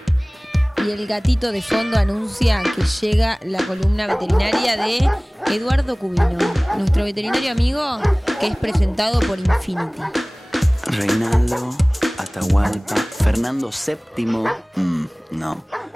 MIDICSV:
0, 0, Header, 1, 2, 480
1, 0, Start_track
1, 0, Tempo, 468750
1, 1279, Time_signature, 4, 2, 24, 8
1, 13943, End_track
2, 0, Start_track
2, 0, Title_t, "Drums"
2, 78, Note_on_c, 9, 36, 101
2, 181, Note_off_c, 9, 36, 0
2, 558, Note_on_c, 9, 36, 99
2, 661, Note_off_c, 9, 36, 0
2, 797, Note_on_c, 9, 38, 112
2, 899, Note_off_c, 9, 38, 0
2, 1278, Note_on_c, 9, 36, 111
2, 1380, Note_off_c, 9, 36, 0
2, 1756, Note_on_c, 9, 38, 109
2, 1859, Note_off_c, 9, 38, 0
2, 1999, Note_on_c, 9, 36, 97
2, 2101, Note_off_c, 9, 36, 0
2, 2479, Note_on_c, 9, 36, 102
2, 2581, Note_off_c, 9, 36, 0
2, 2718, Note_on_c, 9, 38, 108
2, 2820, Note_off_c, 9, 38, 0
2, 2874, Note_on_c, 9, 38, 57
2, 2875, Note_on_c, 9, 36, 58
2, 2977, Note_off_c, 9, 36, 0
2, 2977, Note_off_c, 9, 38, 0
2, 3199, Note_on_c, 9, 36, 107
2, 3301, Note_off_c, 9, 36, 0
2, 3678, Note_on_c, 9, 38, 106
2, 3781, Note_off_c, 9, 38, 0
2, 3919, Note_on_c, 9, 36, 96
2, 4022, Note_off_c, 9, 36, 0
2, 4399, Note_on_c, 9, 36, 101
2, 4502, Note_off_c, 9, 36, 0
2, 4638, Note_on_c, 9, 38, 108
2, 4740, Note_off_c, 9, 38, 0
2, 5119, Note_on_c, 9, 36, 104
2, 5221, Note_off_c, 9, 36, 0
2, 5598, Note_on_c, 9, 38, 102
2, 5701, Note_off_c, 9, 38, 0
2, 5839, Note_on_c, 9, 36, 93
2, 5942, Note_off_c, 9, 36, 0
2, 6319, Note_on_c, 9, 36, 96
2, 6422, Note_off_c, 9, 36, 0
2, 6559, Note_on_c, 9, 38, 106
2, 6662, Note_off_c, 9, 38, 0
2, 6715, Note_on_c, 9, 36, 56
2, 6715, Note_on_c, 9, 38, 56
2, 6817, Note_off_c, 9, 36, 0
2, 6817, Note_off_c, 9, 38, 0
2, 7039, Note_on_c, 9, 36, 103
2, 7141, Note_off_c, 9, 36, 0
2, 7520, Note_on_c, 9, 38, 105
2, 7622, Note_off_c, 9, 38, 0
2, 7759, Note_on_c, 9, 36, 88
2, 7862, Note_off_c, 9, 36, 0
2, 8239, Note_on_c, 9, 36, 92
2, 8341, Note_off_c, 9, 36, 0
2, 8478, Note_on_c, 9, 38, 106
2, 8581, Note_off_c, 9, 38, 0
2, 8959, Note_on_c, 9, 36, 103
2, 9061, Note_off_c, 9, 36, 0
2, 9354, Note_on_c, 9, 36, 57
2, 9439, Note_on_c, 9, 38, 104
2, 9457, Note_off_c, 9, 36, 0
2, 9541, Note_off_c, 9, 38, 0
2, 9679, Note_on_c, 9, 36, 91
2, 9781, Note_off_c, 9, 36, 0
2, 10397, Note_on_c, 9, 38, 104
2, 10500, Note_off_c, 9, 38, 0
2, 10794, Note_on_c, 9, 38, 74
2, 10874, Note_on_c, 9, 82, 72
2, 10879, Note_on_c, 9, 36, 119
2, 10896, Note_off_c, 9, 38, 0
2, 10977, Note_off_c, 9, 82, 0
2, 10981, Note_off_c, 9, 36, 0
2, 11038, Note_on_c, 9, 82, 40
2, 11118, Note_on_c, 9, 42, 110
2, 11140, Note_off_c, 9, 82, 0
2, 11220, Note_off_c, 9, 42, 0
2, 11271, Note_on_c, 9, 82, 81
2, 11274, Note_on_c, 9, 42, 65
2, 11358, Note_off_c, 9, 82, 0
2, 11358, Note_on_c, 9, 38, 116
2, 11358, Note_on_c, 9, 82, 73
2, 11376, Note_off_c, 9, 42, 0
2, 11461, Note_off_c, 9, 38, 0
2, 11461, Note_off_c, 9, 82, 0
2, 11511, Note_on_c, 9, 82, 38
2, 11514, Note_on_c, 9, 37, 32
2, 11514, Note_on_c, 9, 42, 37
2, 11597, Note_off_c, 9, 42, 0
2, 11597, Note_on_c, 9, 42, 108
2, 11599, Note_on_c, 9, 36, 102
2, 11613, Note_off_c, 9, 82, 0
2, 11616, Note_off_c, 9, 37, 0
2, 11700, Note_off_c, 9, 42, 0
2, 11701, Note_off_c, 9, 36, 0
2, 11752, Note_on_c, 9, 42, 70
2, 11760, Note_on_c, 9, 82, 77
2, 11842, Note_off_c, 9, 82, 0
2, 11842, Note_on_c, 9, 82, 64
2, 11855, Note_off_c, 9, 42, 0
2, 11944, Note_off_c, 9, 82, 0
2, 11992, Note_on_c, 9, 82, 40
2, 12079, Note_on_c, 9, 36, 108
2, 12079, Note_on_c, 9, 37, 56
2, 12079, Note_on_c, 9, 42, 110
2, 12094, Note_off_c, 9, 82, 0
2, 12181, Note_off_c, 9, 37, 0
2, 12181, Note_off_c, 9, 42, 0
2, 12182, Note_off_c, 9, 36, 0
2, 12227, Note_on_c, 9, 82, 75
2, 12234, Note_on_c, 9, 42, 66
2, 12317, Note_on_c, 9, 38, 123
2, 12318, Note_off_c, 9, 82, 0
2, 12318, Note_on_c, 9, 82, 60
2, 12336, Note_off_c, 9, 42, 0
2, 12419, Note_off_c, 9, 38, 0
2, 12420, Note_off_c, 9, 82, 0
2, 12473, Note_on_c, 9, 42, 55
2, 12480, Note_on_c, 9, 82, 43
2, 12557, Note_off_c, 9, 42, 0
2, 12557, Note_on_c, 9, 42, 111
2, 12582, Note_off_c, 9, 82, 0
2, 12660, Note_off_c, 9, 42, 0
2, 12712, Note_on_c, 9, 42, 65
2, 12712, Note_on_c, 9, 63, 61
2, 12720, Note_on_c, 9, 82, 85
2, 12797, Note_off_c, 9, 63, 0
2, 12797, Note_on_c, 9, 63, 60
2, 12799, Note_on_c, 9, 36, 122
2, 12815, Note_off_c, 9, 42, 0
2, 12822, Note_off_c, 9, 82, 0
2, 12900, Note_off_c, 9, 63, 0
2, 12902, Note_off_c, 9, 36, 0
2, 12954, Note_on_c, 9, 63, 60
2, 12960, Note_on_c, 9, 82, 44
2, 13038, Note_on_c, 9, 42, 106
2, 13056, Note_off_c, 9, 63, 0
2, 13062, Note_off_c, 9, 82, 0
2, 13140, Note_off_c, 9, 42, 0
2, 13189, Note_on_c, 9, 82, 86
2, 13193, Note_on_c, 9, 42, 67
2, 13277, Note_on_c, 9, 38, 123
2, 13285, Note_off_c, 9, 82, 0
2, 13285, Note_on_c, 9, 82, 71
2, 13295, Note_off_c, 9, 42, 0
2, 13380, Note_off_c, 9, 38, 0
2, 13387, Note_off_c, 9, 82, 0
2, 13433, Note_on_c, 9, 37, 33
2, 13433, Note_on_c, 9, 42, 35
2, 13438, Note_on_c, 9, 82, 42
2, 13518, Note_off_c, 9, 42, 0
2, 13518, Note_on_c, 9, 42, 108
2, 13518, Note_on_c, 9, 63, 76
2, 13519, Note_on_c, 9, 36, 108
2, 13536, Note_off_c, 9, 37, 0
2, 13540, Note_off_c, 9, 82, 0
2, 13620, Note_off_c, 9, 42, 0
2, 13620, Note_off_c, 9, 63, 0
2, 13622, Note_off_c, 9, 36, 0
2, 13673, Note_on_c, 9, 82, 84
2, 13674, Note_on_c, 9, 42, 66
2, 13760, Note_off_c, 9, 82, 0
2, 13760, Note_on_c, 9, 82, 60
2, 13776, Note_off_c, 9, 42, 0
2, 13862, Note_off_c, 9, 82, 0
2, 13943, End_track
0, 0, End_of_file